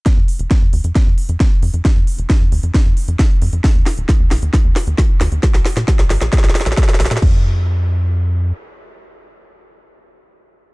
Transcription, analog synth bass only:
X:1
M:4/4
L:1/16
Q:1/4=134
K:Eb
V:1 name="Analog synth bass" clef=bass
z F,, z F,,, z F,, E,, F,, z F,, z F,, z2 F,, F,, | z F,, z F,,, z F,, E,, F,, z F,, z F,, z2 F,, F,, | z E,, z E,,, z E,, B,,, E,, z E,, z E,, z2 E,, E,, | z B,,, z B,, z B,,, A,,, B,,, z B,,, z B,,, z2 B,,, B,, |
F,,12 z4 | z16 |]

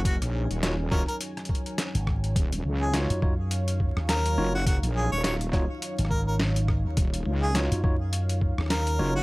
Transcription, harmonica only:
X:1
M:4/4
L:1/16
Q:"Swing 16ths" 1/4=104
K:Ebm
V:1 name="Harmonica"
G z4 z B B z8 | z3 A z8 B3 G | G z A d d z4 z B B z4 | z3 A z8 B3 G |]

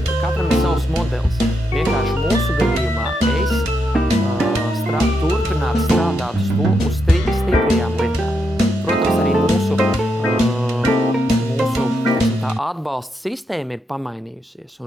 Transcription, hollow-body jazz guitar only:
X:1
M:4/4
L:1/8
Q:"Swing" 1/4=134
K:Dm
V:1 name="Hollow-body jazz guitar"
z2 [D,A,CF] z4 z | [G,=B,F^A] z2 [G,B,FA] z4 | z [B,^DE] z [G,_DF] z4 | z2 [D,CFA] z4 z |
[G,G] [A,A]2 [B,B] [G,G]2 z2 | [G,G] [A,A]2 [Cc] [A,A]2 z2 | [A,A] [B,B]2 [Cc] [B,B]2 z2 |]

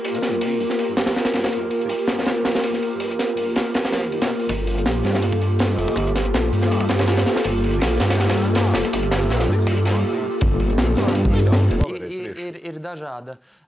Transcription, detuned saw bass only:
X:1
M:4/4
L:1/8
Q:"Swing 16ths" 1/4=162
K:Gm
V:1 name="Detuned saw bass" clef=bass
z8 | z8 | z8 | G,,,2 B,,, G,,4 F,,, |
G,,,2 B,,, G,,4 z | G,,,2 B,,, G,,4 F,,, | G,,,2 B,,, G,,3 z2 | G,,,2 B,,, G,,4 F,,, |]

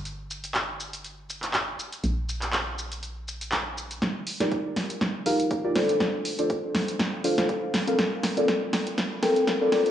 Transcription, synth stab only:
X:1
M:4/4
L:1/16
Q:"Swing 16ths" 1/4=121
K:Gm
V:1 name="Synth stab"
z16 | z16 | z3 [EFGBd]6- [EFGBd] [EFGBf]3 [EFGBd] [DFAcd]2- | [DFAcd]3 [DFAcd]6- [DFAcd] [DFAcf] [DFAcf]3 z [CFABf]- |
[CFABf]3 [CFABd]6- [CFABd] [CFABg]3 [CFABd] [CFABd]2 |]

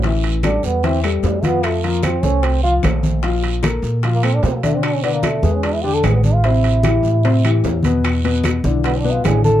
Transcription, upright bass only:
X:1
M:4/4
L:1/8
Q:1/4=150
K:Am
V:1 name="Upright bass" clef=bass
A,,,3 E,,3 F,,2- | F,,3 C,,3 _B,,,2- | _B,,,3 _B,,3 =B,,2- | B,,3 E,,3 A,,,2- |
A,,,3 A,,3 E,,2- | E,,3 B,,,3 A,,,2 |]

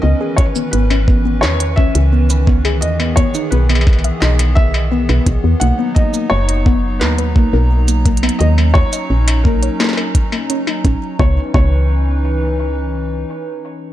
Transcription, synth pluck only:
X:1
M:4/4
L:1/16
Q:1/4=86
K:C#dor
V:1 name="Synth pluck"
B, G z B, B, C B, B, z c C z B, B B, G | z B, B, D B, B, z e D z B, d B, B z B, | A, B, A, A, z d B, z A, B A, A z A, A, B, | A, A, z d C z A, c A, A z A, C D C z |
B, z B, z12 z |]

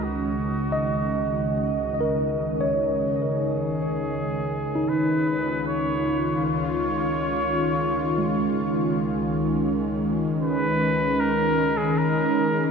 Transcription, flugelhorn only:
X:1
M:4/4
L:1/16
Q:1/4=76
K:Dbmix
V:1 name="Flugelhorn"
G12 z4 | A8 c4 d4 | d12- d2 z2 | z4 c4 B3 A B4 |]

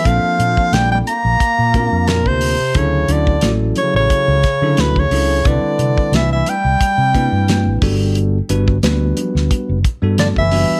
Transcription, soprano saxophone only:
X:1
M:4/4
L:1/16
Q:"Swing 16ths" 1/4=89
K:Clyd
V:1 name="Soprano saxophone"
=f4 g g _b6 _B c3 | ^c2 d2 z2 c c4- c B c3 | d4 e e g8 z2 | z12 d e3 |]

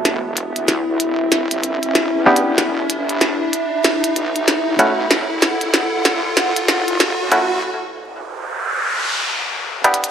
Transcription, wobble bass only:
X:1
M:4/4
L:1/16
Q:"Swing 16ths" 1/4=95
K:Edor
V:1 name="Wobble bass" clef=bass
E,,,3 D,,3 E,,,3 G,,,2 E,,,2 E,,2 E,,,- | E,,,2 G,,,4 z4 B,,,3 A,,, B,,,2 | F,,,3 E,,,3 F,,,3 A,,,2 F,,,2 F,,2 F,,, | z16 |]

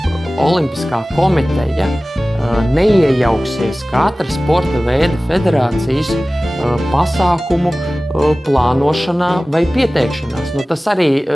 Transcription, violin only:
X:1
M:3/4
L:1/8
Q:"Swing" 1/4=169
K:Dm
V:1 name="Violin"
g f e ^c d e | f A c e f d | ^c d e f e _e | d3 c B G |
A6 | z3 c ^c e | f A c e f z | z6 |
z6 | z6 |]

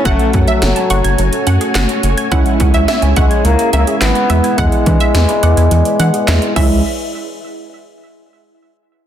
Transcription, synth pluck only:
X:1
M:4/4
L:1/16
Q:1/4=106
K:C#m
V:1 name="Synth pluck"
f2 z e2 z f z3 f2 z4 | f2 z e e2 f z3 e2 z2 e z | f2 z e2 z f z3 f2 z2 e2 | z16 |]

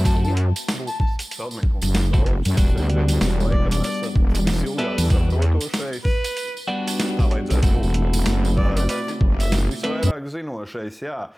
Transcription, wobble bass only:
X:1
M:4/4
L:1/16
Q:"Swing 16ths" 1/4=95
K:Em
V:1 name="Wobble bass" clef=bass
F,,3 z8 F,,,4 F,, | E,,, D,,3 E,,,4 z2 E,,,3 z2 E,,- | E,,3 z12 B,,, | F,,, E,,,3 F,,,4 z2 F,,,3 z2 F,, |]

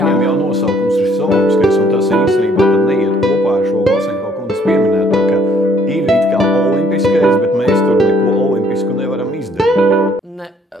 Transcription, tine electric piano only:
X:1
M:4/4
L:1/16
Q:"Swing 16ths" 1/4=94
K:G
V:1 name="Tine electric piano"
[G,DEB]8 [G,DEB]4- [G,DEB] [G,DEB] z2 | [G,DEB]8- [G,DEB]2 z3 [G,DEe]3 | [G,DEB]8 [G,DEB]4- [G,DEB] [G,DEB] z2 | [G,DEB]8- [G,DEB]2 z3 [G,DEB] [G,DEB] z |]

